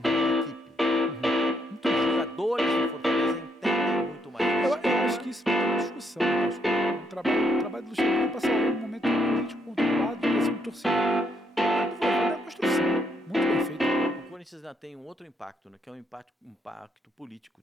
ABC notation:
X:1
M:4/4
L:1/8
Q:"Swing" 1/4=134
K:C
V:1 name="Clean electric guitar"
[CE_Bd] z2 [CEBd] z [CEBd] z2 | [CE_Bd] z2 [CEBd] z [CEBd] z2 | [G,B,FA] z2 [G,B,FA] z [G,B,FA] z2 | [G,B,FA] z2 [G,B,FA] z [G,B,FA] z2 |
[D,CE^F] z2 [D,CEF] z [D,CEF] z2 | [C,_B,DE] z2 [C,B,DE] z [C,B,DE] z2 | [G,B,FA] z2 [G,B,FA] z [G,B,FA] z2 | [D,^F,CE] z2 [D,F,CE] z [D,F,CE] z2 |]